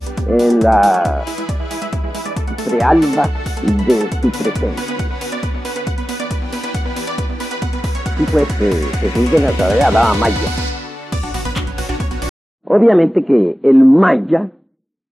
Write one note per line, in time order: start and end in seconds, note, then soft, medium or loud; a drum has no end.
0.00 0.60 G3 medium
0.00 0.60 B3 medium
0.00 0.60 D4 medium
0.07 0.14 G1 medium
0.07 0.11 B3 medium
0.07 0.13 G4 medium
0.07 closed hi-hat medium
0.17 0.22 B3 medium
0.17 0.24 G4 medium
0.17 kick loud
0.17 closed hi-hat medium
0.28 0.33 B3 medium
0.28 0.35 D5 loud
0.39 0.47 G1 loud
0.39 0.44 B3 medium
0.39 0.46 G4 medium
0.39 open hi-hat medium
0.50 0.58 G1 medium
0.50 0.55 B3 medium
0.50 0.57 G4 medium
0.50 closed hi-hat medium
0.61 2.35 E3 medium
0.61 0.66 G#3 medium
0.61 2.35 E4 medium
0.61 2.35 G#4 medium
0.61 2.35 B4 medium
0.61 0.68 E5 loud
0.61 kick loud
0.61 closed hi-hat medium
0.72 0.80 E2 medium
0.72 0.77 G#3 medium
0.72 0.79 E4 medium
0.72 closed hi-hat soft
0.83 0.91 E2 loud
0.83 0.88 G#3 medium
0.83 0.90 E4 medium
0.83 open hi-hat loud
0.94 1.02 E2 medium
0.94 0.99 G#3 medium
0.94 1.01 C#5 medium
0.94 closed hi-hat soft
1.05 1.10 G#3 medium
1.05 1.12 E4 medium
1.05 kick loud
1.05 closed hi-hat medium
1.16 1.23 E2 medium
1.16 1.21 G#3 medium
1.27 1.34 E2 loud
1.27 1.32 G#3 medium
1.27 1.34 E4 medium
1.27 open hi-hat loud
1.38 1.45 E2 medium
1.38 1.43 G#3 medium
1.38 1.45 E4 medium
1.38 closed hi-hat soft
1.49 1.54 G#3 medium
1.49 1.56 D5 medium
1.49 kick loud
1.49 closed hi-hat medium
1.60 1.67 E2 medium
1.60 1.65 G#3 medium
1.60 1.67 E4 medium
1.71 1.78 E2 loud
1.71 1.76 G#3 medium
1.71 1.78 E4 medium
1.71 open hi-hat loud
1.82 1.89 E2 medium
1.82 1.87 G#3 medium
1.82 1.88 E5 medium
1.82 closed hi-hat medium
1.93 1.98 G#3 medium
1.93 1.99 E4 medium
1.93 kick loud
1.93 closed hi-hat medium
2.04 2.11 D2 medium
2.04 2.09 G#3 medium
2.04 2.10 E4 medium
2.15 2.22 E2 loud
2.15 2.19 G#3 medium
2.15 2.21 E4 medium
2.15 open hi-hat loud
2.25 2.33 E2 medium
2.25 2.30 G#3 medium
2.25 2.32 D5 medium
2.25 closed hi-hat soft
2.36 5.83 D3 medium
2.36 2.41 A3 medium
2.36 4.10 D4 medium
2.36 4.10 F#4 medium
2.36 2.43 A4 medium
2.36 4.10 A4 loud
2.36 kick loud
2.36 closed hi-hat medium
2.47 2.55 D2 medium
2.47 2.52 A3 medium
2.47 2.54 F#5 medium
2.47 closed hi-hat soft
2.58 2.66 D2 loud
2.58 2.63 A3 medium
2.58 2.65 A4 medium
2.58 open hi-hat loud
2.69 2.77 D2 medium
2.69 2.74 A3 medium
2.69 2.76 A4 medium
2.69 closed hi-hat soft
2.80 2.85 A3 medium
2.80 2.87 A4 medium
2.80 kick loud
2.80 closed hi-hat medium
2.91 2.99 D2 medium
2.91 2.96 A3 medium
2.91 2.98 D5 loud
3.02 3.10 D2 loud
3.02 3.07 A3 medium
3.02 3.09 A4 medium
3.02 open hi-hat medium
3.13 3.21 D2 medium
3.13 3.18 A3 medium
3.13 3.20 A4 medium
3.13 closed hi-hat soft
3.24 3.29 A3 medium
3.24 3.31 F#5 medium
3.24 kick loud
3.24 closed hi-hat medium
3.35 3.42 D2 medium
3.35 3.40 A3 medium
3.35 3.42 A4 medium
3.46 3.53 D2 loud
3.46 3.51 A3 medium
3.46 3.53 F#5 medium
3.46 kick medium
3.46 open hi-hat loud
3.57 3.64 D2 medium
3.57 3.62 A3 medium
3.57 3.64 A4 medium
3.57 closed hi-hat medium
3.68 3.73 A3 medium
3.68 3.75 A4 medium
3.68 kick loud
3.68 closed hi-hat medium
3.79 3.86 A1 medium
3.79 3.84 A3 medium
3.79 3.86 B5 medium
3.79 closed hi-hat soft
3.90 3.97 D2 loud
3.90 3.95 A3 medium
3.90 3.97 A4 medium
3.90 open hi-hat loud
4.01 4.08 D2 medium
4.01 4.06 A3 medium
4.01 4.08 A4 medium
4.01 closed hi-hat soft
4.12 7.59 B3 medium
4.12 4.17 B3 medium
4.12 5.85 C#4 medium
4.12 5.85 F#4 medium
4.12 4.18 F#5 medium
4.12 kick loud
4.12 closed hi-hat medium
4.12 riser medium
4.23 4.30 D2 medium
4.23 4.28 B3 medium
4.23 4.29 B4 medium
4.23 closed hi-hat soft
4.34 4.41 D2 loud
4.34 4.38 B3 medium
4.34 4.40 B4 medium
4.34 open hi-hat loud
4.44 4.52 D2 medium
4.44 4.49 B3 medium
4.44 4.51 D5 medium
4.44 closed hi-hat soft
4.55 4.60 B3 medium
4.55 4.62 B4 medium
4.55 kick loud
4.55 closed hi-hat medium
4.66 4.74 D2 medium
4.66 4.71 B3 medium
4.77 4.85 D2 loud
4.77 4.82 B3 medium
4.77 4.84 B4 medium
4.77 open hi-hat medium
4.88 4.96 D2 medium
4.88 4.93 B3 medium
4.88 4.95 B4 medium
4.88 closed hi-hat soft
4.99 5.04 B3 medium
4.99 5.06 F#5 medium
4.99 kick loud
4.99 closed hi-hat medium
5.10 5.18 D2 medium
5.10 5.15 B3 medium
5.10 5.17 B4 medium
5.21 5.29 D2 loud
5.21 5.26 B3 medium
5.21 5.28 B4 medium
5.21 open hi-hat loud
5.32 5.39 D2 medium
5.32 5.37 B3 medium
5.32 5.39 D5 medium
5.32 closed hi-hat medium
5.43 5.48 B3 medium
5.43 5.50 B4 medium
5.43 kick loud
5.43 closed hi-hat medium
5.54 5.61 D2 medium
5.54 5.59 B3 medium
5.65 5.72 D2 loud
5.65 5.70 B3 medium
5.65 5.72 B4 medium
5.65 open hi-hat medium
5.76 5.83 D2 medium
5.76 5.81 B3 medium
5.76 5.83 B4 medium
5.76 closed hi-hat medium
5.87 7.60 E3 medium
5.87 5.92 B3 medium
5.87 7.60 D4 medium
5.87 7.60 G4 medium
5.87 5.94 F#5 medium
5.87 kick loud
5.87 closed hi-hat medium
5.98 6.05 E2 medium
5.98 6.03 B3 medium
5.98 6.05 B4 medium
5.98 closed hi-hat soft
6.09 6.16 E2 loud
6.09 6.14 B3 medium
6.09 6.16 B4 medium
6.09 open hi-hat loud
6.20 6.27 E2 medium
6.20 6.25 B3 medium
6.20 6.26 D5 medium
6.20 closed hi-hat medium
6.31 6.36 B3 medium
6.31 6.37 B4 medium
6.31 kick loud
6.31 closed hi-hat medium
6.42 6.49 E2 medium
6.42 6.47 B3 medium
6.53 6.60 E2 loud
6.53 6.57 B3 medium
6.53 6.59 B4 medium
6.53 open hi-hat medium
6.63 6.71 E2 medium
6.63 6.68 B3 medium
6.63 6.70 B4 medium
6.63 closed hi-hat medium
6.74 6.79 B3 medium
6.74 6.81 F#5 medium
6.74 kick loud
6.74 closed hi-hat medium
6.85 6.93 E2 medium
6.85 6.90 B3 medium
6.85 6.92 B4 medium
6.96 7.04 E2 loud
6.96 7.01 B3 medium
6.96 7.03 B4 medium
6.96 open hi-hat loud
7.07 7.15 E2 medium
7.07 7.12 B3 medium
7.07 7.14 D5 medium
7.07 closed hi-hat medium
7.18 7.23 B3 medium
7.18 7.25 B4 medium
7.18 kick loud
7.18 closed hi-hat medium
7.29 7.37 D2 medium
7.29 7.34 B3 medium
7.40 7.48 E2 loud
7.40 7.45 B3 medium
7.40 7.47 B4 medium
7.40 open hi-hat medium
7.51 7.58 E2 medium
7.51 7.56 B3 medium
7.51 7.58 B4 medium
7.51 closed hi-hat medium
7.62 9.35 A3 medium
7.62 7.67 B3 medium
7.62 9.35 C#4 medium
7.62 11.09 F#4 loud
7.62 7.69 F#5 medium
7.62 kick loud
7.62 closed hi-hat medium
7.73 7.80 F#2 medium
7.73 7.78 B3 medium
7.73 7.80 B4 medium
7.73 closed hi-hat soft
7.84 7.91 F#2 loud
7.84 7.89 B3 medium
7.84 7.91 B4 medium
7.84 kick loud
7.84 open hi-hat loud
7.95 8.02 F#2 medium
7.95 8.00 B3 medium
7.95 8.02 C#5 medium
7.95 closed hi-hat medium
8.06 8.11 B3 medium
8.06 8.13 F#5 loud
8.06 kick loud
8.06 closed hi-hat medium
8.17 8.24 F#2 medium
8.17 8.22 B3 medium
8.17 8.24 B4 medium
8.28 8.35 F#2 loud
8.28 8.33 B3 medium
8.28 8.35 B4 medium
8.28 kick loud
8.28 open hi-hat medium
8.39 8.46 F#2 medium
8.39 8.44 B3 medium
8.39 8.45 C#5 medium
8.39 closed hi-hat medium
8.50 8.55 B3 medium
8.50 8.56 F#5 loud
8.50 kick loud
8.50 closed hi-hat medium
8.61 8.68 F#2 medium
8.61 8.65 B3 medium
8.61 8.67 B4 medium
8.71 8.79 F#2 loud
8.71 8.76 B3 medium
8.71 8.78 B4 medium
8.71 kick loud
8.71 open hi-hat loud
8.82 8.90 F#2 medium
8.82 8.87 B3 medium
8.82 8.89 C#5 medium
8.82 closed hi-hat medium
8.93 8.98 B3 medium
8.93 9.00 F#5 loud
8.93 kick loud
8.93 closed hi-hat medium
9.04 9.12 E2 medium
9.04 9.09 B3 medium
9.04 9.11 B4 medium
9.15 9.23 F#2 loud
9.15 9.20 B3 medium
9.15 9.22 B4 medium
9.15 kick loud
9.15 open hi-hat medium
9.26 9.34 F#2 medium
9.26 9.31 B3 medium
9.26 9.33 C#5 loud
9.26 closed hi-hat medium
9.37 11.11 D3 medium
9.37 9.42 B3 medium
9.37 11.11 D4 medium
9.37 11.11 A4 loud
9.37 9.44 F#5 loud
9.37 kick loud
9.37 closed hi-hat medium
9.48 9.53 B3 medium
9.48 9.55 B4 medium
9.48 kick medium
9.48 closed hi-hat soft
9.59 9.66 D2 loud
9.59 9.64 B3 medium
9.59 9.66 F#5 loud
9.59 kick loud
9.59 open hi-hat loud
9.70 9.77 D2 medium
9.70 9.75 B3 medium
9.70 9.77 B4 medium
9.70 kick medium
9.70 closed hi-hat medium
9.81 9.86 B3 medium
9.81 9.88 F#5 loud
9.81 kick loud
9.81 closed hi-hat medium
9.92 9.99 D2 medium
9.92 9.97 B3 medium
9.92 9.99 B4 medium
9.92 kick medium
10.03 10.10 D2 loud
10.03 10.08 B3 medium
10.03 10.10 F#5 loud
10.03 kick loud
10.03 open hi-hat medium
10.14 10.19 B3 medium
10.14 10.21 B4 medium
10.14 kick medium
10.14 closed hi-hat medium
10.25 10.30 B3 medium
10.25 10.32 F#5 loud
10.25 kick loud
10.25 closed hi-hat medium
10.36 10.43 D2 medium
10.36 10.41 B3 medium
10.36 10.43 B4 medium
10.36 kick medium
10.36 closed hi-hat soft
10.47 10.54 D2 loud
10.47 10.52 B3 medium
10.47 10.53 F#5 loud
10.47 kick loud
10.47 open hi-hat loud
10.58 10.65 D2 medium
10.58 10.63 B3 medium
10.58 10.64 B4 medium
10.58 kick medium
10.58 closed hi-hat medium
11.12 12.29 D3 medium
11.12 11.17 B3 medium
11.12 12.29 B3 medium
11.12 12.29 C#4 medium
11.12 11.19 D5 loud
11.12 11.19 D6 loud
11.12 kick loud
11.12 closed hi-hat medium
11.12 crash loud
11.12 impact medium
11.23 11.31 B1 medium
11.23 11.31 D4 loud
11.23 11.30 F#4 medium
11.23 11.30 F#5 medium
11.23 closed hi-hat soft
11.34 11.42 B1 loud
11.34 11.37 B3 loud
11.34 11.41 F#4 medium
11.34 11.41 F#5 medium
11.34 open hi-hat loud
11.45 11.53 B1 medium
11.45 11.50 B3 medium
11.45 11.52 B4 medium
11.45 11.52 B5 medium
11.45 closed hi-hat soft
11.56 11.64 D4 loud
11.56 11.63 F#4 medium
11.56 11.63 F#5 medium
11.56 kick loud
11.56 clap loud
11.56 closed hi-hat medium
11.67 11.75 B1 medium
11.67 11.70 B3 loud
11.67 closed hi-hat soft
11.78 11.85 B1 loud
11.78 11.83 B3 medium
11.78 11.85 F#4 medium
11.78 11.85 F#5 medium
11.78 open hi-hat loud
11.89 11.96 B1 medium
11.89 11.96 D4 loud
11.89 11.96 F#4 medium
11.89 11.96 F#5 medium
11.89 closed hi-hat soft
12.00 12.03 B3 loud
12.00 12.07 C#5 loud
12.00 12.07 C#6 medium
12.00 kick loud
12.00 closed hi-hat medium
12.11 12.18 B1 medium
12.11 12.16 B3 medium
12.11 12.18 F#4 medium
12.11 12.18 F#5 medium
12.11 closed hi-hat soft
12.22 12.29 B1 loud
12.22 12.29 D4 loud
12.22 12.29 F#4 medium
12.22 12.29 F#5 medium
12.22 open hi-hat loud